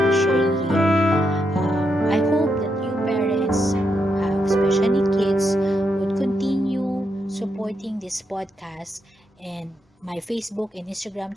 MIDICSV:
0, 0, Header, 1, 3, 480
1, 0, Start_track
1, 0, Key_signature, 1, "major"
1, 0, Tempo, 784314
1, 425, Time_signature, 3, 2, 24, 8
1, 425, Tempo, 847458
1, 905, Tempo, 921659
1, 1385, Tempo, 1003344
1, 4265, Tempo, 1020408
1, 5405, End_track
2, 0, Start_track
2, 0, Title_t, "Alto saxophone"
2, 0, Program_c, 0, 65
2, 0, Note_on_c, 0, 67, 45
2, 320, Note_off_c, 0, 67, 0
2, 424, Note_on_c, 0, 64, 57
2, 726, Note_off_c, 0, 64, 0
2, 904, Note_on_c, 0, 62, 36
2, 1383, Note_on_c, 0, 60, 34
2, 1390, Note_off_c, 0, 62, 0
2, 1864, Note_off_c, 0, 60, 0
2, 1867, Note_on_c, 0, 55, 41
2, 4020, Note_off_c, 0, 55, 0
2, 5405, End_track
3, 0, Start_track
3, 0, Title_t, "Grand piano"
3, 0, Program_c, 1, 0
3, 0, Control_c, 1, 64, 127
3, 0, Note_on_c, 1, 43, 47
3, 0, Note_on_c, 1, 52, 35
3, 0, Note_on_c, 1, 55, 31
3, 0, Note_on_c, 1, 60, 36
3, 0, Note_on_c, 1, 64, 31
3, 86, Note_off_c, 1, 60, 0
3, 179, Note_on_c, 1, 60, 31
3, 330, Note_off_c, 1, 64, 0
3, 399, Note_off_c, 1, 43, 0
3, 423, Note_off_c, 1, 60, 0
3, 427, Note_on_c, 1, 43, 35
3, 437, Control_c, 1, 64, 0
3, 441, Note_off_c, 1, 52, 0
3, 443, Note_off_c, 1, 55, 0
3, 557, Control_c, 1, 64, 127
3, 665, Note_on_c, 1, 50, 28
3, 912, Note_on_c, 1, 54, 26
3, 1048, Note_off_c, 1, 50, 0
3, 1146, Note_on_c, 1, 57, 25
3, 1289, Note_off_c, 1, 54, 0
3, 1387, Note_on_c, 1, 60, 22
3, 1530, Note_off_c, 1, 57, 0
3, 1630, Note_on_c, 1, 57, 22
3, 1776, Note_off_c, 1, 60, 0
3, 1853, Note_off_c, 1, 43, 0
3, 1874, Note_off_c, 1, 57, 0
3, 1875, Note_on_c, 1, 31, 23
3, 1875, Note_on_c, 1, 38, 27
3, 1885, Control_c, 1, 64, 0
3, 1986, Control_c, 1, 64, 127
3, 2361, Note_on_c, 1, 67, 20
3, 2370, Note_on_c, 1, 71, 19
3, 2380, Note_on_c, 1, 74, 21
3, 4028, Note_off_c, 1, 31, 0
3, 4028, Note_off_c, 1, 38, 0
3, 4510, Note_off_c, 1, 67, 0
3, 4518, Note_off_c, 1, 71, 0
3, 4529, Note_off_c, 1, 74, 0
3, 5405, End_track
0, 0, End_of_file